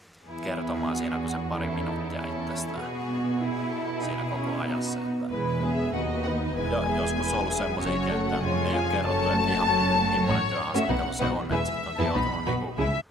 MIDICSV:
0, 0, Header, 1, 6, 480
1, 0, Start_track
1, 0, Key_signature, 4, "major"
1, 0, Tempo, 630252
1, 206, Time_signature, 2, 2, 24, 8
1, 5003, Tempo, 617284
1, 8363, Tempo, 630252
1, 9987, End_track
2, 0, Start_track
2, 0, Title_t, "Violin section"
2, 0, Program_c, 0, 48
2, 207, Note_on_c, 0, 68, 38
2, 1136, Note_off_c, 0, 68, 0
2, 1168, Note_on_c, 0, 69, 39
2, 1639, Note_off_c, 0, 69, 0
2, 1654, Note_on_c, 0, 69, 44
2, 2115, Note_off_c, 0, 69, 0
2, 2118, Note_on_c, 0, 68, 43
2, 2577, Note_off_c, 0, 68, 0
2, 2586, Note_on_c, 0, 68, 46
2, 2822, Note_off_c, 0, 68, 0
2, 2827, Note_on_c, 0, 69, 45
2, 3059, Note_on_c, 0, 68, 45
2, 3065, Note_off_c, 0, 69, 0
2, 3537, Note_on_c, 0, 66, 37
2, 3543, Note_off_c, 0, 68, 0
2, 3886, Note_off_c, 0, 66, 0
2, 4037, Note_on_c, 0, 71, 48
2, 4375, Note_off_c, 0, 71, 0
2, 4402, Note_on_c, 0, 76, 41
2, 4518, Note_on_c, 0, 78, 47
2, 4524, Note_off_c, 0, 76, 0
2, 4579, Note_off_c, 0, 78, 0
2, 4761, Note_on_c, 0, 78, 52
2, 4822, Note_off_c, 0, 78, 0
2, 5003, Note_on_c, 0, 80, 69
2, 5947, Note_off_c, 0, 80, 0
2, 5966, Note_on_c, 0, 73, 61
2, 6320, Note_off_c, 0, 73, 0
2, 6332, Note_on_c, 0, 78, 52
2, 6444, Note_on_c, 0, 80, 61
2, 6446, Note_off_c, 0, 78, 0
2, 6681, Note_off_c, 0, 80, 0
2, 6690, Note_on_c, 0, 80, 59
2, 6921, Note_off_c, 0, 80, 0
2, 6924, Note_on_c, 0, 81, 90
2, 7863, Note_off_c, 0, 81, 0
2, 7884, Note_on_c, 0, 73, 78
2, 8236, Note_off_c, 0, 73, 0
2, 8254, Note_on_c, 0, 76, 57
2, 8364, Note_on_c, 0, 78, 58
2, 8367, Note_off_c, 0, 76, 0
2, 8593, Note_off_c, 0, 78, 0
2, 8602, Note_on_c, 0, 78, 68
2, 8663, Note_off_c, 0, 78, 0
2, 8845, Note_on_c, 0, 76, 73
2, 9196, Note_off_c, 0, 76, 0
2, 9211, Note_on_c, 0, 81, 62
2, 9319, Note_on_c, 0, 83, 62
2, 9326, Note_off_c, 0, 81, 0
2, 9548, Note_off_c, 0, 83, 0
2, 9557, Note_on_c, 0, 83, 55
2, 9618, Note_off_c, 0, 83, 0
2, 9800, Note_on_c, 0, 76, 68
2, 9987, Note_off_c, 0, 76, 0
2, 9987, End_track
3, 0, Start_track
3, 0, Title_t, "Violin section"
3, 0, Program_c, 1, 48
3, 212, Note_on_c, 1, 64, 31
3, 661, Note_off_c, 1, 64, 0
3, 688, Note_on_c, 1, 66, 31
3, 1164, Note_on_c, 1, 64, 36
3, 1165, Note_off_c, 1, 66, 0
3, 1633, Note_off_c, 1, 64, 0
3, 1642, Note_on_c, 1, 64, 36
3, 2108, Note_off_c, 1, 64, 0
3, 2121, Note_on_c, 1, 66, 39
3, 2591, Note_on_c, 1, 64, 46
3, 2595, Note_off_c, 1, 66, 0
3, 3545, Note_off_c, 1, 64, 0
3, 3547, Note_on_c, 1, 63, 36
3, 3891, Note_off_c, 1, 63, 0
3, 4049, Note_on_c, 1, 71, 35
3, 4051, Note_off_c, 1, 71, 0
3, 4051, Note_on_c, 1, 71, 32
3, 4271, Note_off_c, 1, 71, 0
3, 4278, Note_on_c, 1, 76, 31
3, 4281, Note_on_c, 1, 68, 33
3, 4517, Note_on_c, 1, 75, 31
3, 4521, Note_off_c, 1, 76, 0
3, 4521, Note_on_c, 1, 71, 30
3, 4523, Note_off_c, 1, 68, 0
3, 4744, Note_off_c, 1, 75, 0
3, 4746, Note_off_c, 1, 71, 0
3, 4766, Note_on_c, 1, 71, 29
3, 4767, Note_on_c, 1, 75, 33
3, 4989, Note_off_c, 1, 71, 0
3, 4998, Note_on_c, 1, 71, 35
3, 5003, Note_off_c, 1, 71, 0
3, 5003, Note_on_c, 1, 71, 33
3, 5004, Note_off_c, 1, 75, 0
3, 5227, Note_off_c, 1, 71, 0
3, 5244, Note_on_c, 1, 68, 33
3, 5244, Note_on_c, 1, 76, 33
3, 5484, Note_off_c, 1, 68, 0
3, 5484, Note_off_c, 1, 76, 0
3, 5489, Note_on_c, 1, 71, 31
3, 5496, Note_off_c, 1, 71, 0
3, 5496, Note_on_c, 1, 71, 32
3, 5722, Note_on_c, 1, 76, 34
3, 5724, Note_on_c, 1, 68, 37
3, 5731, Note_off_c, 1, 71, 0
3, 5949, Note_on_c, 1, 73, 36
3, 5955, Note_on_c, 1, 66, 38
3, 5965, Note_off_c, 1, 76, 0
3, 5966, Note_off_c, 1, 68, 0
3, 6181, Note_off_c, 1, 73, 0
3, 6184, Note_off_c, 1, 66, 0
3, 6204, Note_on_c, 1, 78, 37
3, 6205, Note_on_c, 1, 69, 37
3, 6445, Note_off_c, 1, 69, 0
3, 6445, Note_off_c, 1, 78, 0
3, 6449, Note_on_c, 1, 65, 37
3, 6451, Note_on_c, 1, 73, 34
3, 6669, Note_off_c, 1, 65, 0
3, 6670, Note_off_c, 1, 73, 0
3, 6685, Note_on_c, 1, 77, 36
3, 6687, Note_on_c, 1, 68, 40
3, 6923, Note_off_c, 1, 77, 0
3, 6924, Note_off_c, 1, 68, 0
3, 6928, Note_on_c, 1, 69, 45
3, 6928, Note_on_c, 1, 73, 45
3, 7149, Note_off_c, 1, 69, 0
3, 7149, Note_off_c, 1, 73, 0
3, 7166, Note_on_c, 1, 69, 41
3, 7167, Note_on_c, 1, 66, 41
3, 7400, Note_off_c, 1, 69, 0
3, 7405, Note_off_c, 1, 66, 0
3, 7406, Note_on_c, 1, 73, 45
3, 7409, Note_on_c, 1, 69, 43
3, 7638, Note_off_c, 1, 69, 0
3, 7644, Note_off_c, 1, 73, 0
3, 7647, Note_on_c, 1, 69, 44
3, 7652, Note_on_c, 1, 66, 41
3, 7873, Note_off_c, 1, 66, 0
3, 7883, Note_on_c, 1, 66, 62
3, 7883, Note_on_c, 1, 73, 61
3, 7884, Note_off_c, 1, 69, 0
3, 7930, Note_off_c, 1, 66, 0
3, 7931, Note_off_c, 1, 73, 0
3, 8241, Note_on_c, 1, 66, 55
3, 8241, Note_on_c, 1, 73, 57
3, 8290, Note_off_c, 1, 66, 0
3, 8290, Note_off_c, 1, 73, 0
3, 8359, Note_on_c, 1, 59, 40
3, 8363, Note_on_c, 1, 63, 41
3, 8408, Note_off_c, 1, 59, 0
3, 8410, Note_off_c, 1, 63, 0
3, 8600, Note_on_c, 1, 66, 63
3, 8600, Note_on_c, 1, 71, 56
3, 8649, Note_off_c, 1, 66, 0
3, 8649, Note_off_c, 1, 71, 0
3, 8838, Note_on_c, 1, 71, 60
3, 8840, Note_on_c, 1, 68, 52
3, 8886, Note_off_c, 1, 71, 0
3, 8889, Note_off_c, 1, 68, 0
3, 9193, Note_on_c, 1, 71, 50
3, 9198, Note_on_c, 1, 68, 45
3, 9242, Note_off_c, 1, 71, 0
3, 9246, Note_off_c, 1, 68, 0
3, 9319, Note_on_c, 1, 59, 36
3, 9319, Note_on_c, 1, 63, 38
3, 9367, Note_off_c, 1, 63, 0
3, 9368, Note_off_c, 1, 59, 0
3, 9558, Note_on_c, 1, 71, 47
3, 9560, Note_on_c, 1, 66, 57
3, 9607, Note_off_c, 1, 71, 0
3, 9608, Note_off_c, 1, 66, 0
3, 9807, Note_on_c, 1, 68, 46
3, 9810, Note_on_c, 1, 64, 53
3, 9854, Note_off_c, 1, 68, 0
3, 9857, Note_off_c, 1, 64, 0
3, 9987, End_track
4, 0, Start_track
4, 0, Title_t, "Viola section"
4, 0, Program_c, 2, 48
4, 207, Note_on_c, 2, 59, 30
4, 1136, Note_off_c, 2, 59, 0
4, 1157, Note_on_c, 2, 61, 34
4, 1398, Note_off_c, 2, 61, 0
4, 1407, Note_on_c, 2, 63, 38
4, 1646, Note_on_c, 2, 61, 38
4, 1647, Note_off_c, 2, 63, 0
4, 2119, Note_on_c, 2, 59, 39
4, 2120, Note_off_c, 2, 61, 0
4, 2585, Note_off_c, 2, 59, 0
4, 2591, Note_on_c, 2, 64, 45
4, 3058, Note_on_c, 2, 63, 39
4, 3066, Note_off_c, 2, 64, 0
4, 3119, Note_off_c, 2, 63, 0
4, 3299, Note_on_c, 2, 61, 44
4, 3540, Note_off_c, 2, 61, 0
4, 3541, Note_on_c, 2, 59, 40
4, 3881, Note_off_c, 2, 59, 0
4, 4038, Note_on_c, 2, 64, 30
4, 4039, Note_on_c, 2, 56, 32
4, 4265, Note_off_c, 2, 56, 0
4, 4265, Note_off_c, 2, 64, 0
4, 4280, Note_on_c, 2, 59, 33
4, 4281, Note_on_c, 2, 68, 28
4, 4521, Note_on_c, 2, 63, 34
4, 4523, Note_off_c, 2, 59, 0
4, 4523, Note_off_c, 2, 68, 0
4, 4524, Note_on_c, 2, 66, 34
4, 4746, Note_off_c, 2, 63, 0
4, 4748, Note_off_c, 2, 66, 0
4, 4763, Note_on_c, 2, 59, 31
4, 4765, Note_on_c, 2, 63, 34
4, 4997, Note_on_c, 2, 64, 33
4, 5000, Note_on_c, 2, 56, 29
4, 5002, Note_off_c, 2, 59, 0
4, 5003, Note_off_c, 2, 63, 0
4, 5224, Note_off_c, 2, 64, 0
4, 5225, Note_off_c, 2, 56, 0
4, 5239, Note_on_c, 2, 59, 35
4, 5242, Note_on_c, 2, 68, 37
4, 5478, Note_on_c, 2, 56, 40
4, 5479, Note_on_c, 2, 64, 35
4, 5482, Note_off_c, 2, 59, 0
4, 5483, Note_off_c, 2, 68, 0
4, 5722, Note_off_c, 2, 56, 0
4, 5722, Note_off_c, 2, 64, 0
4, 5724, Note_on_c, 2, 68, 35
4, 5725, Note_on_c, 2, 59, 35
4, 5966, Note_off_c, 2, 59, 0
4, 5966, Note_off_c, 2, 68, 0
4, 5967, Note_on_c, 2, 61, 34
4, 5968, Note_on_c, 2, 54, 36
4, 6191, Note_off_c, 2, 54, 0
4, 6191, Note_off_c, 2, 61, 0
4, 6202, Note_on_c, 2, 57, 42
4, 6202, Note_on_c, 2, 66, 39
4, 6440, Note_on_c, 2, 61, 39
4, 6444, Note_off_c, 2, 57, 0
4, 6444, Note_off_c, 2, 66, 0
4, 6445, Note_on_c, 2, 56, 42
4, 6664, Note_off_c, 2, 61, 0
4, 6667, Note_off_c, 2, 56, 0
4, 6676, Note_on_c, 2, 65, 36
4, 6677, Note_on_c, 2, 53, 36
4, 6914, Note_on_c, 2, 54, 40
4, 6914, Note_on_c, 2, 61, 43
4, 6919, Note_off_c, 2, 53, 0
4, 6919, Note_off_c, 2, 65, 0
4, 7141, Note_off_c, 2, 54, 0
4, 7141, Note_off_c, 2, 61, 0
4, 7156, Note_on_c, 2, 57, 44
4, 7400, Note_off_c, 2, 57, 0
4, 7401, Note_on_c, 2, 61, 45
4, 7402, Note_on_c, 2, 54, 48
4, 7641, Note_off_c, 2, 61, 0
4, 7642, Note_off_c, 2, 54, 0
4, 7644, Note_on_c, 2, 57, 39
4, 7645, Note_off_c, 2, 57, 0
4, 7645, Note_on_c, 2, 57, 43
4, 7876, Note_off_c, 2, 57, 0
4, 7885, Note_on_c, 2, 57, 60
4, 7885, Note_on_c, 2, 61, 56
4, 7932, Note_off_c, 2, 61, 0
4, 7933, Note_off_c, 2, 57, 0
4, 8249, Note_on_c, 2, 61, 65
4, 8250, Note_on_c, 2, 57, 53
4, 8296, Note_off_c, 2, 61, 0
4, 8297, Note_off_c, 2, 57, 0
4, 8363, Note_on_c, 2, 63, 47
4, 8364, Note_on_c, 2, 59, 45
4, 8411, Note_off_c, 2, 63, 0
4, 8412, Note_off_c, 2, 59, 0
4, 8602, Note_on_c, 2, 59, 62
4, 8604, Note_on_c, 2, 63, 55
4, 8650, Note_off_c, 2, 59, 0
4, 8651, Note_off_c, 2, 63, 0
4, 8836, Note_on_c, 2, 59, 47
4, 8838, Note_on_c, 2, 64, 50
4, 8885, Note_off_c, 2, 59, 0
4, 8887, Note_off_c, 2, 64, 0
4, 9199, Note_on_c, 2, 64, 54
4, 9200, Note_on_c, 2, 59, 56
4, 9247, Note_off_c, 2, 64, 0
4, 9248, Note_off_c, 2, 59, 0
4, 9322, Note_on_c, 2, 59, 43
4, 9324, Note_on_c, 2, 63, 44
4, 9370, Note_off_c, 2, 59, 0
4, 9372, Note_off_c, 2, 63, 0
4, 9563, Note_on_c, 2, 63, 55
4, 9567, Note_on_c, 2, 59, 45
4, 9611, Note_off_c, 2, 63, 0
4, 9614, Note_off_c, 2, 59, 0
4, 9800, Note_on_c, 2, 56, 46
4, 9800, Note_on_c, 2, 64, 44
4, 9849, Note_off_c, 2, 56, 0
4, 9849, Note_off_c, 2, 64, 0
4, 9987, End_track
5, 0, Start_track
5, 0, Title_t, "Cello section"
5, 0, Program_c, 3, 48
5, 204, Note_on_c, 3, 40, 38
5, 2089, Note_off_c, 3, 40, 0
5, 2120, Note_on_c, 3, 47, 48
5, 3891, Note_off_c, 3, 47, 0
5, 4043, Note_on_c, 3, 40, 40
5, 4494, Note_off_c, 3, 40, 0
5, 4525, Note_on_c, 3, 39, 39
5, 5003, Note_off_c, 3, 39, 0
5, 5006, Note_on_c, 3, 40, 38
5, 5948, Note_off_c, 3, 40, 0
5, 5966, Note_on_c, 3, 42, 44
5, 6437, Note_off_c, 3, 42, 0
5, 6446, Note_on_c, 3, 41, 47
5, 6923, Note_off_c, 3, 41, 0
5, 6924, Note_on_c, 3, 42, 53
5, 7882, Note_off_c, 3, 42, 0
5, 7885, Note_on_c, 3, 45, 59
5, 7932, Note_off_c, 3, 45, 0
5, 8244, Note_on_c, 3, 45, 59
5, 8292, Note_off_c, 3, 45, 0
5, 8371, Note_on_c, 3, 47, 44
5, 8417, Note_off_c, 3, 47, 0
5, 8608, Note_on_c, 3, 47, 55
5, 8655, Note_off_c, 3, 47, 0
5, 8843, Note_on_c, 3, 40, 52
5, 8891, Note_off_c, 3, 40, 0
5, 9206, Note_on_c, 3, 40, 60
5, 9253, Note_off_c, 3, 40, 0
5, 9320, Note_on_c, 3, 47, 40
5, 9369, Note_off_c, 3, 47, 0
5, 9567, Note_on_c, 3, 47, 53
5, 9614, Note_off_c, 3, 47, 0
5, 9801, Note_on_c, 3, 49, 54
5, 9850, Note_off_c, 3, 49, 0
5, 9987, End_track
6, 0, Start_track
6, 0, Title_t, "Double bass section"
6, 0, Program_c, 4, 48
6, 4043, Note_on_c, 4, 28, 36
6, 4494, Note_off_c, 4, 28, 0
6, 4524, Note_on_c, 4, 39, 39
6, 5000, Note_on_c, 4, 28, 40
6, 5002, Note_off_c, 4, 39, 0
6, 5945, Note_off_c, 4, 28, 0
6, 5965, Note_on_c, 4, 30, 38
6, 6436, Note_off_c, 4, 30, 0
6, 6439, Note_on_c, 4, 29, 44
6, 6919, Note_off_c, 4, 29, 0
6, 6922, Note_on_c, 4, 30, 52
6, 7880, Note_on_c, 4, 33, 56
6, 7881, Note_off_c, 4, 30, 0
6, 7928, Note_off_c, 4, 33, 0
6, 8362, Note_on_c, 4, 35, 44
6, 8410, Note_off_c, 4, 35, 0
6, 8596, Note_on_c, 4, 35, 60
6, 8646, Note_off_c, 4, 35, 0
6, 8838, Note_on_c, 4, 28, 57
6, 8887, Note_off_c, 4, 28, 0
6, 9321, Note_on_c, 4, 35, 37
6, 9369, Note_off_c, 4, 35, 0
6, 9567, Note_on_c, 4, 35, 57
6, 9614, Note_off_c, 4, 35, 0
6, 9803, Note_on_c, 4, 37, 54
6, 9851, Note_off_c, 4, 37, 0
6, 9987, End_track
0, 0, End_of_file